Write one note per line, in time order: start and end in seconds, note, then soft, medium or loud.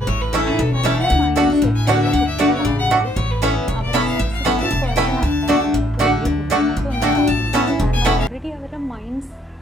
0.07 0.48 A1 loud
0.07 0.56 A2 loud
0.07 0.23 C#5 loud
0.21 0.35 B4 medium
0.33 0.58 E3 medium
0.33 0.43 A3 medium
0.33 0.58 A3 loud
0.33 0.40 A3 medium
0.33 0.58 C#4 loud
0.33 0.40 C#4 medium
0.33 0.43 E4 medium
0.33 0.59 E4 loud
0.33 0.40 E4 medium
0.33 0.48 A4 medium
0.33 0.43 C#5 medium
0.33 0.43 A5 loud
0.47 0.60 G#4 loud
0.59 1.00 E1 medium
0.59 1.08 E2 loud
0.59 0.72 A4 medium
0.73 0.86 C#5 loud
0.83 1.09 E3 medium
0.83 0.94 A3 loud
0.83 1.09 A3 loud
0.83 0.91 A3 medium
0.83 1.09 C#4 loud
0.83 0.91 C#4 medium
0.83 0.95 E4 medium
0.83 1.10 E4 medium
0.83 0.92 E4 medium
0.83 0.95 C#5 loud
0.83 0.98 E5 loud
0.83 0.95 A5 loud
0.99 1.23 F#5 loud
1.10 1.52 D2 loud
1.10 1.34 D3 medium
1.36 1.49 D3 loud
1.36 1.46 A3 medium
1.36 1.50 A3 medium
1.36 1.43 A3 medium
1.36 1.50 D4 loud
1.36 1.43 D4 medium
1.36 1.46 F#4 loud
1.36 1.49 F#4 loud
1.36 1.43 F#4 medium
1.36 1.46 D5 medium
1.36 1.47 F#5 loud
1.50 1.62 D4 medium
1.50 1.61 F#4 medium
1.62 2.03 A1 medium
1.62 2.11 A2 medium
1.75 1.88 G#5 loud
1.87 2.12 D3 loud
1.87 1.98 A3 medium
1.87 2.13 A3 medium
1.87 1.94 A3 medium
1.87 2.13 D4 loud
1.87 1.94 D4 medium
1.87 1.98 F#4 medium
1.87 1.95 F#4 medium
1.87 2.13 F#4 loud
1.87 1.98 D5 medium
1.87 2.00 F#5 medium
1.87 1.98 F#5 loud
2.01 2.14 E5 loud
2.13 2.55 D2 loud
2.13 2.37 D3 medium
2.13 2.26 F#5 loud
2.27 2.40 E5 medium
2.38 2.63 D3 loud
2.38 2.49 A3 medium
2.38 2.64 A3 loud
2.38 2.46 A3 medium
2.38 2.64 D4 loud
2.38 2.46 D4 medium
2.38 2.49 F#4 loud
2.38 2.46 F#4 medium
2.38 2.64 F#4 medium
2.38 2.52 D5 medium
2.38 2.49 D5 loud
2.38 2.50 F#5 medium
2.53 2.66 C#5 loud
2.64 3.06 A1 medium
2.64 2.89 C#3 medium
2.64 2.78 D5 medium
2.79 2.86 F#5 loud
2.90 3.15 G#2 medium
2.90 3.00 A3 medium
2.90 2.97 A3 medium
2.90 2.97 D4 medium
2.90 3.01 F#4 medium
2.90 2.98 F#4 medium
2.90 3.01 D5 medium
2.90 3.01 F#5 loud
3.04 3.18 C5 medium
3.16 3.57 A1 loud
3.16 3.66 A2 medium
3.16 3.32 C#5 medium
3.31 3.44 B4 medium
3.42 3.67 E3 loud
3.42 3.49 A3 medium
3.42 3.67 B3 loud
3.42 3.52 C#4 medium
3.42 3.67 C#4 loud
3.42 3.49 C#4 medium
3.42 3.49 E4 medium
3.42 3.68 E4 loud
3.42 3.58 G#4 medium
3.42 3.52 A4 loud
3.42 3.52 E5 medium
3.42 3.52 B5 loud
3.56 3.69 B4 loud
3.68 4.09 E1 medium
3.68 4.17 E2 loud
3.68 3.81 C#5 medium
3.82 3.95 D5 loud
3.93 4.18 E3 loud
3.93 4.00 A3 medium
3.93 4.18 B3 loud
3.93 4.03 C#4 medium
3.93 4.19 C#4 loud
3.93 4.00 C#4 medium
3.93 4.01 E4 medium
3.93 4.19 E4 loud
3.93 4.04 A4 medium
3.93 4.07 E5 loud
3.93 4.04 E5 loud
3.93 4.04 B5 loud
4.08 4.21 F5 loud
4.19 4.60 A1 medium
4.19 4.69 A2 medium
4.19 4.32 E5 medium
4.33 4.46 F5 loud
4.45 4.59 E3 medium
4.45 4.52 A3 medium
4.45 4.59 B3 loud
4.45 4.55 C#4 medium
4.45 4.52 C#4 medium
4.45 4.59 C#4 loud
4.45 4.52 E4 medium
4.45 4.57 E4 loud
4.45 4.55 A4 medium
4.45 4.55 E5 medium
4.45 4.59 F#5 medium
4.45 4.55 B5 loud
4.59 4.71 C#4 medium
4.59 4.70 E4 medium
4.59 4.83 A5 loud
4.71 5.12 E1 medium
4.71 5.20 E2 loud
4.85 5.24 G5 loud
4.96 5.21 E3 medium
4.96 5.03 A3 medium
4.96 5.21 B3 medium
4.96 5.06 C#4 loud
4.96 5.22 C#4 medium
4.96 5.03 C#4 medium
4.96 5.04 E4 medium
4.96 5.22 E4 loud
4.96 5.06 A4 loud
4.96 5.07 E5 loud
4.96 5.07 B5 loud
5.22 5.63 D2 medium
5.22 5.46 D3 medium
5.22 5.62 A5 loud
5.48 5.72 D3 medium
5.48 5.58 A3 medium
5.48 5.73 A3 loud
5.48 5.55 A3 medium
5.48 5.73 D4 medium
5.48 5.55 D4 medium
5.48 5.58 F#4 medium
5.48 5.55 F#4 medium
5.48 5.73 F#4 loud
5.48 5.58 D5 medium
5.48 5.58 F#5 loud
5.74 6.15 A1 medium
5.74 6.23 A2 medium
5.99 6.24 D3 medium
5.99 6.09 A3 medium
5.99 6.24 A3 loud
5.99 6.06 A3 medium
5.99 6.25 D4 loud
5.99 6.06 D4 medium
5.99 6.09 F#4 medium
5.99 6.06 F#4 medium
5.99 6.25 F#4 loud
5.99 6.10 D5 loud
5.99 6.10 F#5 loud
6.25 6.66 D2 medium
6.25 6.49 D3 medium
6.50 6.75 D3 loud
6.50 6.60 A3 medium
6.50 6.75 A3 medium
6.50 6.57 A3 medium
6.50 6.76 D4 loud
6.50 6.58 D4 medium
6.50 6.61 F#4 medium
6.50 6.58 F#4 medium
6.50 6.76 F#4 loud
6.50 6.61 D5 medium
6.50 6.61 F#5 loud
6.77 7.18 A1 medium
6.77 7.26 A2 medium
6.90 7.29 G5 loud
7.02 7.16 D3 loud
7.02 7.12 A3 loud
7.02 7.16 A3 loud
7.02 7.09 A3 medium
7.02 7.16 D4 loud
7.02 7.09 D4 medium
7.02 7.12 F#4 loud
7.02 7.09 F#4 medium
7.02 7.14 F#4 loud
7.02 7.12 D5 loud
7.02 7.12 F#5 loud
7.15 7.28 D4 medium
7.15 7.27 F#4 medium
7.27 7.69 A1 loud
7.27 7.77 A2 loud
7.27 7.68 A5 loud
7.53 7.67 E3 medium
7.53 7.60 A3 medium
7.53 7.67 B3 loud
7.53 7.63 C#4 medium
7.53 7.68 C#4 loud
7.53 7.60 C#4 medium
7.53 7.61 E4 medium
7.53 7.66 E4 loud
7.53 7.64 A4 loud
7.53 7.64 E5 loud
7.53 7.64 B5 loud
7.67 7.80 C#4 medium
7.67 7.79 E4 medium
7.80 8.20 E1 medium
7.80 8.27 E2 loud
7.93 8.07 G#5 loud
8.04 8.27 E3 loud
8.04 8.12 A3 medium
8.04 8.27 B3 loud
8.04 8.15 C#4 loud
8.04 8.27 C#4 loud
8.04 8.12 C#4 medium
8.04 8.12 E4 medium
8.04 8.27 E4 loud
8.04 8.15 A4 medium
8.04 8.15 E5 loud
8.04 8.18 F#5 loud
8.04 8.15 B5 loud
8.19 8.27 F5 loud